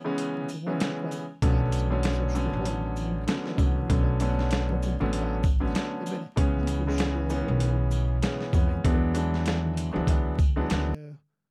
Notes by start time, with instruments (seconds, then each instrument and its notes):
0.04 grand piano C#3 E3 G#3 B3 C#4
0.18 closed hi-hat, sleigh bells
0.49 shaker, sleigh bells
0.67 grand piano C#3 E3 G#3 B3 C#4
0.80 snare, closed hi-hat, sleigh bells
1.11 shaker, sleigh bells
1.42 upright bass B1, grand piano D3 F#3 A3 B3 C#4, kick, closed hi-hat, sleigh bells
1.72 closed hi-hat, shaker, sleigh bells
1.90 grand piano D3 F#3 A3 B3 C#4
2.03 snare, closed hi-hat, sleigh bells
2.35 grand piano D3 F#3 A3 B3 C#4, shaker, sleigh bells
2.53 upright bass A1
2.65 closed hi-hat, sleigh bells
2.96 shaker, sleigh bells
3.27 grand piano D3 F#3 A3 B3 C#4, snare, closed hi-hat, sleigh bells
3.46 snare
3.58 upright bass C2, grand piano D3 F#3 A3 B3 C#4, kick, shaker, sleigh bells
3.89 upright bass B1, grand piano D3 F#3 A3 B3 C#4, kick, closed hi-hat, sleigh bells
4.20 grand piano D3 F#3 A3 B3 C#4, closed hi-hat, shaker, sleigh bells
4.39 snare
4.51 snare, closed hi-hat, sleigh bells
4.82 shaker, sleigh bells
5.00 upright bass A1, grand piano D3 F#3 A3 B3 C#4
5.13 closed hi-hat, sleigh bells
5.43 kick, shaker, sleigh bells
5.60 grand piano D3 F#3 A3 B3 C#4
5.75 snare, closed hi-hat, sleigh bells
6.06 shaker, sleigh bells
6.36 upright bass C#2, grand piano C#3 E3 G#3 B3 C#4, kick, closed hi-hat, sleigh bells
6.67 closed hi-hat, shaker, sleigh bells
6.87 grand piano C#3 E3 G#3 B3 C#4
6.98 snare, closed hi-hat, sleigh bells
7.30 grand piano C#3 E3 G#3 B3 C#4, shaker, sleigh bells
7.48 upright bass B1
7.60 closed hi-hat, sleigh bells
7.91 shaker, sleigh bells
8.22 grand piano C#3 E3 G#3 B3 C#4, snare, closed hi-hat, sleigh bells
8.40 snare
8.53 upright bass F2, grand piano C#3 E3 G#3 B3 C#4, kick, shaker, sleigh bells
8.84 upright bass E2, grand piano E3 F#3 G#3 B3 D4, kick, closed hi-hat, sleigh bells
9.14 grand piano E3 F#3 G#3 B3 D4, closed hi-hat, shaker, sleigh bells
9.34 snare
9.46 snare, closed hi-hat, sleigh bells
9.77 closed hi-hat, shaker, sleigh bells
9.93 upright bass D2, grand piano E3 F#3 G#3 B3 D4
10.07 kick, closed hi-hat, sleigh bells
10.38 kick, shaker, sleigh bells
10.56 grand piano E3 F#3 G#3 B3 D4
10.70 upright bass D2, snare, closed hi-hat, sleigh bells